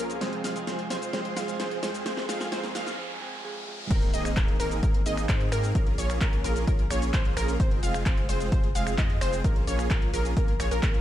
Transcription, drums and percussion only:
0.10 closed hi-hat, shaker
0.21 snare, closed hi-hat, shaker
0.33 closed hi-hat
0.44 snare, open hi-hat, shaker
0.56 closed hi-hat, shaker
0.67 snare, closed hi-hat, shaker
0.79 closed hi-hat
0.90 snare, open hi-hat, shaker
1.02 closed hi-hat, shaker
1.13 snare, closed hi-hat, shaker
1.25 closed hi-hat
1.37 snare, open hi-hat, shaker
1.48 closed hi-hat, shaker
1.60 snare, closed hi-hat, shaker
1.71 closed hi-hat
1.83 snare, open hi-hat, shaker
1.94 closed hi-hat, shaker
2.06 snare, closed hi-hat, shaker
2.17 snare, closed hi-hat
2.29 snare, open hi-hat, shaker
2.41 snare, closed hi-hat, shaker
2.52 snare, closed hi-hat, shaker
2.64 snare, closed hi-hat
2.75 snare, open hi-hat, shaker
2.87 snare, closed hi-hat, shaker
3.91 kick, closed hi-hat, crash, shaker
4.02 closed hi-hat
4.14 open hi-hat, shaker
4.25 finger snap, closed hi-hat, shaker
4.37 kick, clap, closed hi-hat, shaker
4.48 closed hi-hat
4.60 open hi-hat, shaker
4.71 closed hi-hat, shaker
4.83 kick, closed hi-hat, shaker
4.94 closed hi-hat
5.06 open hi-hat, shaker
5.17 finger snap, closed hi-hat, shaker
5.29 kick, clap, closed hi-hat, shaker
5.40 closed hi-hat
5.52 finger snap, open hi-hat, shaker
5.64 closed hi-hat, shaker
5.75 kick, closed hi-hat, shaker
5.87 closed hi-hat
5.98 open hi-hat, shaker
6.10 finger snap, closed hi-hat, shaker
6.21 kick, clap, closed hi-hat, shaker
6.33 closed hi-hat
6.44 open hi-hat, shaker
6.56 closed hi-hat, shaker
6.67 kick, closed hi-hat, shaker
6.79 closed hi-hat
6.91 finger snap, open hi-hat, shaker
7.02 closed hi-hat, shaker
7.14 kick, clap, closed hi-hat, shaker
7.25 closed hi-hat
7.37 finger snap, open hi-hat, shaker
7.48 closed hi-hat, shaker
7.60 kick, closed hi-hat, shaker
7.71 closed hi-hat
7.83 open hi-hat, shaker
7.94 finger snap, closed hi-hat, shaker
8.06 kick, clap, closed hi-hat, shaker
8.17 closed hi-hat
8.29 open hi-hat, shaker
8.40 closed hi-hat, shaker
8.52 kick, closed hi-hat, shaker
8.64 closed hi-hat
8.75 open hi-hat, shaker
8.87 finger snap, closed hi-hat, shaker
8.98 kick, clap, closed hi-hat, shaker
9.10 closed hi-hat
9.21 finger snap, open hi-hat, shaker
9.33 closed hi-hat, shaker
9.44 kick, closed hi-hat, shaker
9.56 closed hi-hat
9.67 open hi-hat, shaker
9.79 finger snap, closed hi-hat, shaker
9.90 kick, clap, closed hi-hat, shaker
10.02 closed hi-hat
10.14 open hi-hat, shaker
10.25 closed hi-hat, shaker
10.37 kick, closed hi-hat, shaker
10.48 closed hi-hat
10.60 finger snap, open hi-hat, shaker
10.71 closed hi-hat, shaker
10.83 kick, clap, closed hi-hat, shaker
10.94 closed hi-hat

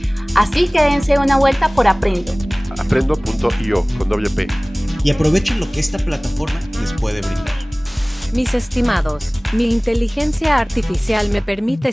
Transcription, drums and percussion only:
0.04 kick, closed hi-hat
0.17 closed hi-hat
0.28 closed hi-hat, open hi-hat
0.41 closed hi-hat
0.53 kick, snare, clap, closed hi-hat
0.66 closed hi-hat
0.77 closed hi-hat, open hi-hat
0.91 snare, closed hi-hat
1.03 kick, closed hi-hat
1.16 closed hi-hat
1.28 closed hi-hat, open hi-hat
1.41 closed hi-hat
1.52 kick, snare, clap, closed hi-hat, open hi-hat
1.65 snare, closed hi-hat
1.77 kick, snare, closed hi-hat, open hi-hat
1.90 snare, closed hi-hat
2.02 kick, closed hi-hat
2.14 snare, closed hi-hat
2.27 closed hi-hat, open hi-hat
2.40 closed hi-hat
2.51 kick, snare, clap, closed hi-hat
2.65 closed hi-hat
2.76 closed hi-hat, open hi-hat
2.89 closed hi-hat
3.01 kick, closed hi-hat
3.14 closed hi-hat
3.26 snare, closed hi-hat, open hi-hat
3.39 snare, closed hi-hat
3.50 kick, snare, clap, closed hi-hat
3.64 closed hi-hat
3.75 kick, closed hi-hat, open hi-hat
3.88 snare, closed hi-hat
4.00 kick, closed hi-hat
4.13 closed hi-hat
4.25 closed hi-hat, open hi-hat
4.38 closed hi-hat
4.50 kick, snare, clap, closed hi-hat
4.63 closed hi-hat
4.75 closed hi-hat, open hi-hat
4.88 snare, closed hi-hat
4.99 kick, closed hi-hat
5.13 closed hi-hat
5.24 closed hi-hat, open hi-hat
5.37 closed hi-hat
5.49 kick, snare, clap, closed hi-hat, open hi-hat
5.62 snare, closed hi-hat
5.73 kick, snare, closed hi-hat, open hi-hat
5.87 snare, closed hi-hat
5.98 kick, closed hi-hat
6.12 snare, closed hi-hat
6.24 closed hi-hat, open hi-hat
6.36 closed hi-hat
6.48 kick, snare, clap, closed hi-hat
6.61 closed hi-hat
6.73 closed hi-hat, open hi-hat
6.86 closed hi-hat
6.98 kick, closed hi-hat
7.11 closed hi-hat
7.22 snare, closed hi-hat, open hi-hat
7.36 snare, closed hi-hat
7.47 kick, snare, clap, closed hi-hat
7.61 closed hi-hat
7.72 kick, closed hi-hat, open hi-hat
7.85 snare, closed hi-hat
7.97 kick, closed hi-hat
8.10 closed hi-hat
8.22 closed hi-hat, open hi-hat
8.35 closed hi-hat
8.47 kick, snare, clap, closed hi-hat
8.60 closed hi-hat
8.71 closed hi-hat, open hi-hat
8.84 snare, closed hi-hat
8.96 kick, closed hi-hat
9.09 closed hi-hat
9.21 closed hi-hat, open hi-hat
9.34 closed hi-hat
9.46 kick, snare, clap, closed hi-hat, open hi-hat
9.59 snare, closed hi-hat
9.70 kick, snare, closed hi-hat, open hi-hat
9.83 snare, closed hi-hat
9.95 kick, closed hi-hat
10.08 snare, closed hi-hat
10.20 closed hi-hat, open hi-hat
10.33 closed hi-hat
10.45 kick, snare, clap, closed hi-hat
10.58 closed hi-hat
10.70 closed hi-hat, open hi-hat
10.83 closed hi-hat
10.94 kick, snare, closed hi-hat
11.00 snare, closed hi-hat
11.07 snare, closed hi-hat
11.14 snare, closed hi-hat
11.19 snare, closed hi-hat, open hi-hat
11.32 kick, snare, clap, closed hi-hat
11.69 high tom
11.82 mid tom

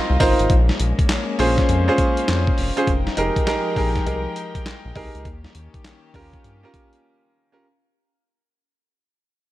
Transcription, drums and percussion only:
0.20 kick, open hi-hat, tambourine
0.39 closed hi-hat
0.50 kick, closed hi-hat
0.69 snare
0.80 closed hi-hat
0.99 kick, closed hi-hat
1.09 snare, clap, closed hi-hat
1.39 open hi-hat
1.58 kick, snare, closed hi-hat
1.69 closed hi-hat
1.98 kick, closed hi-hat
2.17 closed hi-hat
2.28 snare, clap, closed hi-hat
2.47 kick
2.58 open hi-hat
2.77 closed hi-hat
2.87 kick, closed hi-hat
3.07 snare
3.17 closed hi-hat
3.36 kick, closed hi-hat
3.47 snare, clap, closed hi-hat
3.76 kick, open hi-hat
3.96 kick, snare, closed hi-hat
4.07 closed hi-hat
4.36 closed hi-hat
4.55 kick, closed hi-hat
4.66 snare, clap, closed hi-hat
4.95 kick, open hi-hat
5.15 closed hi-hat
5.25 kick, closed hi-hat
5.44 snare
5.55 closed hi-hat
5.74 kick, closed hi-hat
5.84 snare, clap, closed hi-hat
6.14 kick, open hi-hat
6.33 kick, closed hi-hat
6.44 closed hi-hat
6.74 kick, closed hi-hat
6.93 closed hi-hat

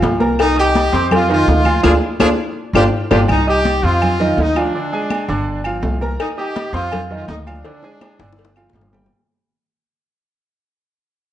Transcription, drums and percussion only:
0.03 cowbell, high conga, low timbale
0.21 high conga, low agogo
0.39 cowbell, high conga, low agogo, claves
0.57 high conga
0.75 cowbell, high conga, low timbale, low agogo
0.95 cowbell
1.11 cowbell, high conga, low conga, low agogo, claves
1.30 high conga, low agogo
1.48 cowbell, high conga, low timbale
1.65 high conga, low agogo, claves
1.83 cowbell, high conga, high timbale, claves
2.20 cowbell, high conga, high timbale, claves
2.74 cowbell, high conga, high timbale, claves
3.11 cowbell, high conga, high timbale, claves
3.28 high conga, low agogo, claves
3.48 high conga
3.65 high conga, low timbale, low agogo
4.02 high conga, low conga, low agogo, claves
4.20 high conga, low conga, low agogo
4.38 high conga, low timbale
4.56 low agogo, claves
4.74 high conga
4.93 high conga
5.10 high conga, low timbale, low agogo, claves
5.29 high conga, low agogo
5.47 high conga
5.64 high conga, low agogo, claves
5.83 high conga, low timbale
6.01 high conga, low agogo
6.20 cowbell, high conga, low agogo, claves
6.39 high conga
6.56 cowbell, high conga, low timbale, low agogo
6.74 cowbell
6.92 cowbell, high conga, low conga, low agogo, claves
7.11 high conga, low conga, low agogo
7.28 cowbell, high conga, low timbale
7.48 low agogo, claves
7.65 cowbell, high conga, high timbale
7.83 high conga, high timbale
8.01 cowbell, high conga, high timbale, low agogo, claves
8.20 high bongo, high conga, low agogo
8.33 high bongo
8.38 cowbell, high conga
8.45 high bongo
8.56 high conga, low timbale, low agogo, claves
8.70 low bongo
8.74 cowbell, high conga, low timbale
8.81 low bongo
8.92 low bongo, high conga, low timbale, low agogo
9.06 low bongo

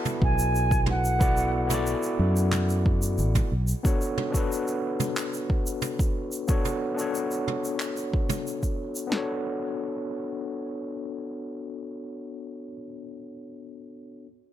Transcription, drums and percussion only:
0.05 mid tom, shaker
0.22 kick
0.39 shaker
0.55 shaker
0.71 kick, shaker
0.86 mid tom
1.05 shaker
1.21 kick, shaker
1.37 shaker
1.70 mid tom, shaker
1.86 shaker
2.03 shaker
2.36 shaker
2.52 clap, mid tom, shaker
2.69 shaker
2.86 kick
3.02 shaker
3.18 shaker
3.35 kick, mid tom, shaker
3.68 shaker
3.85 kick, shaker
4.01 shaker
4.18 mid tom
4.34 kick, shaker
4.52 shaker
4.68 shaker
5.00 mid tom, shaker
5.17 clap, shaker
5.34 shaker
5.50 kick
5.67 shaker
5.82 mid tom, shaker
5.99 kick, shaker
6.32 shaker
6.48 kick, shaker
6.65 mid tom, shaker
6.99 shaker
7.15 shaker
7.31 shaker
7.48 mid tom
7.64 shaker
7.80 clap, shaker
7.97 shaker
8.13 kick
8.29 mid tom, shaker
8.47 shaker
8.63 kick, shaker
8.95 shaker
9.12 snare

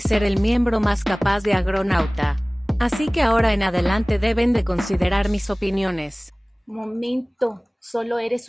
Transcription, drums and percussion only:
0.05 closed hi-hat
0.13 snare
0.28 closed hi-hat
0.37 open hi-hat
0.52 closed hi-hat
0.83 kick, open hi-hat
0.98 closed hi-hat
1.06 snare
1.21 kick, closed hi-hat
1.30 open hi-hat
1.45 finger snap, closed hi-hat
1.53 kick
1.76 finger snap, open hi-hat
1.91 closed hi-hat
1.99 snare
2.15 closed hi-hat
2.23 open hi-hat
2.38 closed hi-hat
2.69 kick, open hi-hat
2.84 closed hi-hat
2.92 snare
3.08 kick, closed hi-hat
3.16 open hi-hat
3.31 finger snap, closed hi-hat
3.39 kick
3.62 finger snap, open hi-hat
3.77 snare, closed hi-hat
3.86 snare
4.01 closed hi-hat
4.09 open hi-hat
4.24 closed hi-hat
4.55 kick, open hi-hat
4.70 closed hi-hat
4.78 snare
4.94 finger snap, kick, closed hi-hat
5.02 kick, crash

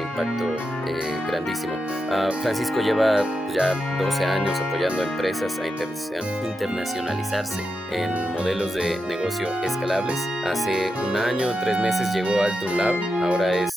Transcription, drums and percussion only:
0.58 tambourine
1.01 tambourine
1.88 tambourine
2.31 tambourine
3.17 tambourine
3.59 tambourine
4.46 tambourine
4.89 tambourine
5.77 tambourine
6.21 tambourine
6.86 tambourine
7.07 tambourine
7.29 tambourine
7.51 tambourine
8.16 tambourine
8.38 tambourine
8.59 tambourine
8.80 tambourine
9.45 tambourine
9.66 tambourine
9.88 tambourine
10.09 tambourine
10.73 tambourine
10.96 tambourine
11.17 tambourine
11.39 tambourine
12.03 tambourine
12.25 tambourine
12.47 tambourine
12.67 tambourine
13.31 tambourine
13.53 tambourine

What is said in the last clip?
impacto eh, grandísimo. Ah, Francisco lleva pues, ya 12 años apoyando a empresas a internacionalizarse en modelos de negocio escalables. Hace un año, tres meses llegó a Altum Lab, ahora es